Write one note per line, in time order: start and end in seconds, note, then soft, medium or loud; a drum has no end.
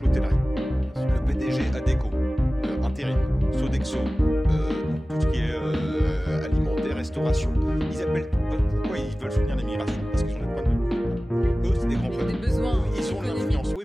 0.05 0.17 C2 loud
0.05 0.25 D#4 medium
0.05 0.25 G4 medium
0.05 0.25 C5 medium
0.05 0.25 D5 medium
0.05 kick loud
0.05 closed hi-hat medium
0.31 0.43 C3 loud
0.31 kick loud
0.31 closed hi-hat medium
0.44 0.71 D#4 medium
0.44 0.71 G4 medium
0.44 0.71 C5 medium
0.44 0.71 D5 medium
0.57 snare loud
0.57 closed hi-hat medium
0.70 0.81 C2 loud
0.83 closed hi-hat medium
0.96 1.07 C3 loud
0.96 1.16 D#4 medium
0.96 1.16 G4 medium
0.96 1.16 C5 medium
0.96 1.16 D5 loud
1.09 kick loud
1.09 closed hi-hat medium
1.22 1.33 C2 loud
1.34 1.54 D#4 medium
1.34 1.54 G4 medium
1.34 1.54 C5 medium
1.34 1.54 D5 loud
1.34 closed hi-hat medium
1.47 1.59 C3 medium
1.60 1.72 C2 loud
1.60 snare loud
1.60 closed hi-hat medium
1.73 1.93 D#4 medium
1.73 1.93 G4 medium
1.73 1.93 C5 medium
1.73 1.93 D5 loud
1.86 1.98 C2 medium
1.86 kick loud
1.86 closed hi-hat medium
2.12 2.23 C2 loud
2.12 2.32 D#4 medium
2.12 2.32 G4 medium
2.12 2.32 C5 medium
2.12 2.32 D5 medium
2.12 closed hi-hat medium
2.38 2.49 C3 loud
2.38 kick loud
2.38 closed hi-hat medium
2.51 2.78 D#4 medium
2.51 2.78 G4 medium
2.51 2.78 C5 medium
2.51 2.78 D5 medium
2.64 snare loud
2.64 closed hi-hat medium
2.77 2.88 C2 loud
2.89 closed hi-hat medium
3.02 3.14 C3 loud
3.02 3.23 D#4 medium
3.02 3.23 G4 medium
3.02 3.23 C5 medium
3.02 3.23 D5 medium
3.15 kick loud
3.15 closed hi-hat medium
3.28 3.40 C2 medium
3.41 3.61 D#4 medium
3.41 3.61 G4 medium
3.41 3.61 C5 medium
3.41 3.61 D5 medium
3.41 kick medium
3.41 closed hi-hat medium
3.54 3.66 C3 medium
3.67 3.79 C2 medium
3.67 snare medium
3.67 closed hi-hat medium
3.80 4.00 D#4 medium
3.80 4.00 G4 medium
3.80 4.00 C5 medium
3.80 4.00 D5 loud
3.80 snare medium
3.93 4.05 C2 medium
3.93 snare medium
3.93 open hi-hat medium
4.06 snare medium
4.19 4.30 D#2 loud
4.19 4.39 D#4 medium
4.19 4.39 G4 medium
4.19 4.39 A#4 medium
4.19 4.39 D#5 loud
4.19 kick loud
4.19 closed hi-hat medium
4.44 4.56 D#3 loud
4.44 kick loud
4.44 closed hi-hat medium
4.58 4.84 D#4 medium
4.58 4.84 G4 medium
4.58 4.84 A#4 medium
4.58 4.84 D#5 loud
4.70 snare loud
4.70 closed hi-hat medium
4.84 4.95 D#2 loud
4.96 closed hi-hat medium
5.10 5.21 D#3 medium
5.10 5.29 D#4 medium
5.10 5.29 G4 medium
5.10 5.29 A#4 medium
5.10 5.29 D#5 medium
5.22 kick loud
5.22 closed hi-hat medium
5.35 5.47 D#2 loud
5.48 5.68 D#4 medium
5.48 5.68 G4 medium
5.48 5.68 A#4 medium
5.48 5.68 D#5 loud
5.48 closed hi-hat medium
5.61 5.73 D#3 medium
5.74 5.86 D#2 loud
5.74 snare loud
5.74 closed hi-hat medium
5.87 6.07 D#4 medium
5.87 6.07 G4 medium
5.87 6.07 A#4 medium
5.87 6.07 D#5 loud
6.00 6.11 D#2 loud
6.00 kick loud
6.00 closed hi-hat medium
6.26 6.37 D#2 loud
6.26 6.46 D#4 medium
6.26 6.46 G4 medium
6.26 6.46 A#4 medium
6.26 6.46 D#5 loud
6.26 closed hi-hat medium
6.52 6.63 D#3 loud
6.52 kick loud
6.52 closed hi-hat medium
6.65 6.91 D#4 medium
6.65 6.91 G4 medium
6.65 6.91 A#4 medium
6.65 6.91 D#5 loud
6.78 snare loud
6.78 closed hi-hat medium
6.91 7.02 D#2 loud
7.03 closed hi-hat medium
7.16 7.28 D#3 medium
7.16 7.36 D#4 medium
7.16 7.36 G4 medium
7.16 7.36 A#4 medium
7.16 7.36 D#5 loud
7.29 kick loud
7.29 closed hi-hat medium
7.42 7.54 D#2 loud
7.55 7.75 D#4 medium
7.55 7.75 G4 medium
7.55 7.75 A#4 medium
7.55 7.75 D#5 loud
7.55 kick medium
7.55 closed hi-hat medium
7.68 7.80 D#3 loud
7.81 7.93 D#2 loud
7.81 snare loud
7.81 closed hi-hat medium
7.94 8.14 D#4 medium
7.94 8.14 G4 medium
7.94 8.14 A#4 medium
7.94 8.14 D#5 loud
8.07 8.18 D#2 medium
8.07 closed hi-hat medium
8.33 8.44 G#1 loud
8.33 8.53 D#4 medium
8.33 8.53 G#4 medium
8.33 8.53 C5 medium
8.33 8.53 D#5 medium
8.33 kick loud
8.33 closed hi-hat medium
8.58 8.70 G#2 loud
8.58 kick loud
8.58 closed hi-hat medium
8.72 8.98 D#4 medium
8.72 8.98 G#4 medium
8.72 8.98 C5 medium
8.72 8.98 D#5 medium
8.84 snare loud
8.84 closed hi-hat medium
8.97 9.09 G#1 loud
9.10 closed hi-hat medium
9.23 9.35 G#2 loud
9.23 9.43 D#4 medium
9.23 9.43 G#4 medium
9.23 9.43 C5 medium
9.23 9.43 D5 loud
9.36 kick loud
9.36 closed hi-hat medium
9.49 9.61 G#1 loud
9.62 9.82 D#4 medium
9.62 9.82 G#4 medium
9.62 9.82 C5 medium
9.62 9.82 D#5 loud
9.62 closed hi-hat medium
9.75 9.86 G#2 medium
9.88 9.99 G#1 loud
9.88 snare loud
9.88 closed hi-hat medium
10.01 10.21 D#4 medium
10.01 10.21 G#4 medium
10.01 10.21 C5 medium
10.01 10.21 D#5 loud
10.14 10.25 G#1 loud
10.14 kick loud
10.14 closed hi-hat medium
10.40 10.51 A#1 loud
10.40 10.60 F4 medium
10.40 10.60 G4 medium
10.40 10.60 A#4 medium
10.40 10.60 D5 medium
10.40 closed hi-hat medium
10.65 10.77 A#2 medium
10.65 kick loud
10.65 closed hi-hat medium
10.78 11.05 F4 medium
10.78 11.05 G4 medium
10.78 11.05 A#4 medium
10.78 11.05 D5 loud
10.91 snare loud
10.91 closed hi-hat medium
11.04 11.16 A#1 loud
11.17 closed hi-hat medium
11.30 11.42 A#2 medium
11.30 11.50 F4 medium
11.30 11.50 G4 medium
11.30 11.50 A#4 medium
11.30 11.50 D5 loud
11.43 kick loud
11.43 closed hi-hat medium
11.56 11.67 A#1 loud
11.69 11.89 F4 medium
11.69 11.89 G4 medium
11.69 11.89 A#4 medium
11.69 11.89 D5 loud
11.69 kick medium
11.69 closed hi-hat medium
11.82 11.93 A#2 loud
11.95 12.06 A#1 medium
11.95 snare medium
11.95 closed hi-hat medium
12.08 12.28 F4 medium
12.08 12.28 G4 medium
12.08 12.28 A#4 medium
12.08 12.28 D5 loud
12.21 12.32 A#1 medium
12.21 snare medium
12.21 open hi-hat medium
12.34 snare medium
12.47 12.58 G#1 loud
12.47 12.67 D#4 medium
12.47 12.67 G#4 medium
12.47 12.67 A#4 medium
12.47 12.67 C5 medium
12.47 kick loud
12.47 closed hi-hat medium
12.72 12.84 G#2 medium
12.72 kick loud
12.72 closed hi-hat medium
12.85 13.05 D#4 medium
12.85 13.05 G#4 medium
12.85 13.05 A#4 medium
12.85 13.05 C5 medium
12.98 snare loud
12.98 closed hi-hat medium
13.11 13.23 G#1 loud
13.24 13.44 D#4 medium
13.24 13.44 G#4 medium
13.24 13.44 A#4 medium
13.24 13.44 C5 medium
13.24 closed hi-hat medium
13.37 13.48 G#2 medium
13.50 kick medium
13.50 closed hi-hat medium
13.63 13.74 G#1 medium
13.63 13.76 D#4 medium
13.63 13.76 G#4 medium
13.63 13.76 A#4 medium
13.63 13.76 C5 medium